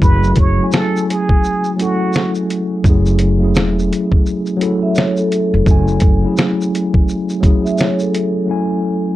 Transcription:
Already playing: E4 F#4
0.00 F#1 F#3 A3 C#4 E4 B4, kick, shaker
0.04 G#4
0.23 shaker
0.36 F#1 C#5, kick, closed hi-hat, shaker
0.58 F#3 A3 C#4
0.62 E4 G#5
0.72 A4, snare, shaker
0.96 shaker
1.09 G#4, closed hi-hat, shaker
1.29 kick
1.44 shaker
1.64 shaker
1.76 F#3 A3 C#4, closed hi-hat, shaker
1.81 E4 F#4 A4
2.13 snare, shaker
2.35 shaker
2.50 closed hi-hat, shaker
2.84 F#1 F#3 A3 C#4, kick, shaker
2.88 E4 G#4
3.06 shaker
3.19 closed hi-hat, shaker
3.38 F#3 A3 C#4
3.43 E4 G#4
3.55 E1, snare, shaker
3.79 shaker
3.93 closed hi-hat, shaker
4.12 kick
4.26 shaker
4.46 shaker
4.57 F#3 A3 C#4
4.61 E4 A4, closed hi-hat, shaker
4.82 E5
4.95 C#5, snare, shaker
5.17 A4, shaker
5.32 closed hi-hat, shaker
5.54 F1
5.65 F#1 F#3 A3 C#4, kick, shaker
5.69 E4 G#5
5.88 shaker
6.00 F#1, kick, closed hi-hat, shaker
6.21 F#3 A3 C#4
6.26 E4 G#4
6.37 snare, shaker
6.61 shaker
6.75 closed hi-hat, shaker
6.94 kick
7.09 shaker
7.29 shaker
7.40 F#3 A3 C#4, kick, closed hi-hat, shaker
7.45 E4 G#4
7.64 E5, shaker
7.77 C#5, snare, shaker
7.99 A4, shaker
8.15 closed hi-hat, shaker
8.45 F#3 A3 C#4
8.50 E4 G#5

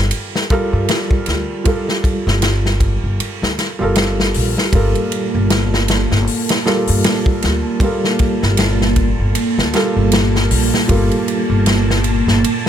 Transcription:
Already playing: G3 F4 A4 A#4
0.11 ride
0.35 snare
0.50 G3 F4 A4 A#4, kick, ride
0.73 G2
0.88 snare, ride
1.11 kick
1.26 D2, snare, ride
1.64 G3 F4 A4 A#4, kick, ride
1.89 snare
2.04 kick, ride
2.27 G1, snare
2.42 snare, ride
2.66 snare
2.80 kick, ride
3.04 G1
3.20 ride
3.42 D2, snare
3.59 snare, ride
3.79 G1 G3 F4 A4 A#4
3.95 snare, ride
4.20 snare
4.34 A#1, open hi-hat
4.58 snare
4.72 G1 G3 A#3 F4 A4 A#4 A5, kick, ride
4.95 ride
5.12 ride
5.35 G1
5.50 snare, ride
5.74 snare
5.88 snare, ride
6.11 G1, snare
6.27 open hi-hat
6.49 snare, ride
6.66 G3 F4 A4 A#4, snare
6.87 G2, open hi-hat
7.04 snare, ride
7.26 kick
7.42 D2, snare, ride
7.80 G3 F4 A4, kick, ride
7.85 A#4
8.04 snare
8.19 kick, ride
8.43 G1, snare
8.57 snare, ride
8.81 snare
8.96 kick, ride
9.19 G1
9.35 ride
9.58 D2, snare
9.73 G3 F4 A4 A#4, snare, ride
9.96 G1
10.12 snare, ride
10.36 snare
10.51 A#1, open hi-hat
10.74 snare
10.88 G1 G3 F4 A4 A#4, kick, ride
11.11 ride
11.28 ride
11.50 G1
11.66 snare, ride
11.90 snare
12.04 ride
12.27 G1, snare
12.44 ride

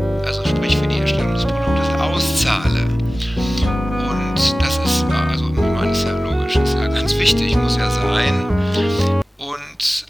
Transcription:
Already playing: G1 G2 F3 A#3 D4
0.00 G3
0.20 closed hi-hat
0.45 D2 F3 G#3 A#3 D4, kick, cross-stick, closed hi-hat
0.69 D2 D3, kick, closed hi-hat
0.94 G3, closed hi-hat
1.17 A#1 F3 A#3 D4, cross-stick, closed hi-hat
1.43 C#4, kick, closed hi-hat
1.67 D#2 D#3 G3 C#4 E4, kick, closed hi-hat
1.91 closed hi-hat
2.15 G3 C#4 E4, cross-stick, closed hi-hat
2.40 A#1, kick, closed hi-hat
2.64 A#1 A#2 G3 C#4 E4, kick, cross-stick, closed hi-hat
2.89 closed hi-hat
3.13 A#1, closed hi-hat
3.36 F#3 B3 C#4, kick, closed hi-hat
3.62 G#1 G#2, kick, cross-stick, closed hi-hat
3.66 B3
3.87 B3, closed hi-hat
4.10 F#3 B3 C#4, closed hi-hat
4.35 D#2 C#4, kick, cross-stick, closed hi-hat
4.59 D#2 D#3, kick, closed hi-hat
4.84 F#3 B3 C#4, closed hi-hat
5.08 D#2 D#4, cross-stick, closed hi-hat
5.33 kick, closed hi-hat
5.57 F#1 F#3 A#3 E4 G#4, kick, closed hi-hat
5.61 E4
5.81 A#3 E4 G#4, closed hi-hat
5.85 E4
6.06 cross-stick, closed hi-hat
6.30 C#2 F#4, kick, closed hi-hat
6.54 C#2 C#3 A#3 E4 G#4, kick, cross-stick, closed hi-hat
6.79 E4, closed hi-hat
7.04 G#1 G#4, closed hi-hat
7.28 A#3 D#4 G#4, kick, closed hi-hat
7.52 B1 B2 B3, kick, cross-stick, closed hi-hat
7.77 B3, closed hi-hat
8.01 D#4 G#4, closed hi-hat
8.26 F#2, kick, cross-stick, closed hi-hat
8.50 F#2 G#3, kick, closed hi-hat
8.74 A#3 D#4 G#4, closed hi-hat
8.82 A#3
8.99 F#2 C#4, cross-stick, closed hi-hat

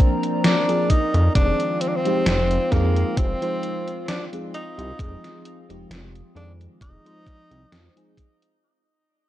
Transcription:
Already playing: F3 A#3 C4 D4 A#4 C5 D5 A#5
0.23 closed hi-hat
0.44 D4, snare, closed hi-hat
0.68 F3 A#3 C4 D4 G#4, closed hi-hat
0.90 D#4, kick, closed hi-hat
1.14 F2, closed hi-hat
1.35 F1 D#3 F3 G#3 C4 D4 F4 G#4 F5, kick, closed hi-hat
1.60 closed hi-hat
1.81 C4, closed hi-hat
1.88 D4
1.96 C4
2.04 F3 G#3 C4 D#4 G4, closed hi-hat
2.26 F1, snare, closed hi-hat
2.51 closed hi-hat
2.71 F2 F3 G#3 A#3 C4 D#4 G#4, kick, snare, closed hi-hat
2.96 closed hi-hat
3.17 F1 C4, kick, closed hi-hat
3.41 F3 G#3 C4 D#4 C5, closed hi-hat
3.63 closed hi-hat
3.88 closed hi-hat
4.08 D4, snare, closed hi-hat
4.32 F3 G#3 C4 D#4 G#4, closed hi-hat
4.54 D#4, closed hi-hat
4.78 C2, closed hi-hat
4.99 F1 F3 G#3 C4 D#4 G#4, kick, closed hi-hat
5.24 snare, closed hi-hat
5.45 closed hi-hat
5.69 F1 F3 G#3 C4 D#4 G4, closed hi-hat
5.90 F1, snare, closed hi-hat
6.15 closed hi-hat
6.35 F2 D#3 F3 G#3 C4 D4 G#4, closed hi-hat
6.61 closed hi-hat
6.81 F1 D#4, kick, closed hi-hat
7.05 F3 G#3 C4 D#4 C5, closed hi-hat
7.27 kick, closed hi-hat
7.51 C2, closed hi-hat
7.72 F2, snare, closed hi-hat
7.95 F3 G#3 C4 D#4 G#4, closed hi-hat
8.17 kick, closed hi-hat
8.42 closed hi-hat

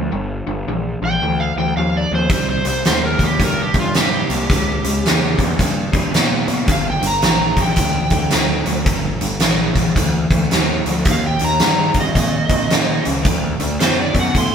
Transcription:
Already playing: F3
0.11 G1 G2 D3
0.47 G1 G2 D3
0.67 A#1 G2 E3
1.02 A#1 G2 E3 G5
1.22 D2 G2 E3
1.40 F5
1.56 D2 G2 E3 G5
1.77 D#2 G2 F3 F5
1.97 D5
2.11 D#2 G2 F3 C5
2.29 C2 C3 G3 C5, kick, closed hi-hat
2.49 C5
2.64 C2 C3 G3 C5, closed hi-hat
2.85 D#2 C3 A3 C5, snare, closed hi-hat
3.06 A#4
3.19 D#2 C3 A3, kick, closed hi-hat
3.24 G4
3.40 G2 C3 A3, kick, closed hi-hat
3.44 A#4
3.62 G4
3.74 G2 C3 A3, kick, closed hi-hat
3.80 F4
3.94 G2 C3 A#3 G4, snare, closed hi-hat
4.30 C2 C3 A#3, closed hi-hat
4.50 C#2 C#3 G#3, kick, closed hi-hat
4.84 C#2 C#3 G#3, closed hi-hat
5.04 E2 C#3 A#3, snare, closed hi-hat
5.38 E2 C#3 A#3, kick, closed hi-hat
5.59 G2 C#3 A#3, kick, closed hi-hat
5.92 G2 C#3 A#3, kick, closed hi-hat
6.11 A#2 C#3 B3, closed hi-hat
6.15 snare
6.46 A#2 C#3 B3, closed hi-hat
6.66 G1 G2 D3, kick, closed hi-hat
6.72 F5
6.90 G5
7.02 G1 G2 D3, closed hi-hat
7.07 A#5
7.22 A#1 G2 E3, snare, closed hi-hat
7.56 A#1 G2 E3, kick, closed hi-hat
7.62 G5
7.76 D2 G2 E3, kick, closed hi-hat
8.10 D2 G2 E3, kick, closed hi-hat
8.30 D2 G2 F3, snare, closed hi-hat
8.66 D2 G2 F3, closed hi-hat
8.86 G1 G2 D3, kick, closed hi-hat
9.21 G1 G2 D3, closed hi-hat
9.40 A#1 G2 E3, snare, closed hi-hat
9.75 A#1 G2 E3, kick, closed hi-hat
9.96 D2 G2 E3, kick, closed hi-hat
10.30 D2 G2 E3, kick, closed hi-hat
10.51 D#2 G2 F3, snare, closed hi-hat
10.86 D2 G2 F3, closed hi-hat
11.05 D#2 D#3, kick, closed hi-hat
11.09 A#3 F5
11.27 G5
11.39 D#2 D#3 A#3, closed hi-hat
11.44 A#5
11.59 G2 D#3 C4, snare, closed hi-hat
11.94 G2 D#3 C4, kick, closed hi-hat
12.00 D#5
12.15 A#2 D#3 C4, kick, closed hi-hat
12.49 A#2 D#3 C4, kick, closed hi-hat
12.70 A#2 D#3 C#4, snare, closed hi-hat
13.04 C#2 D#3 C#4, closed hi-hat
13.23 D2 D3 A3, kick, closed hi-hat
13.59 D2 D3 A3, closed hi-hat
13.80 F#2 D3 B3 C5, snare, closed hi-hat
14.02 D5
14.14 F#2 D3 B3, kick, closed hi-hat
14.19 F#5
14.35 A2 D3 B3 C6, kick, closed hi-hat

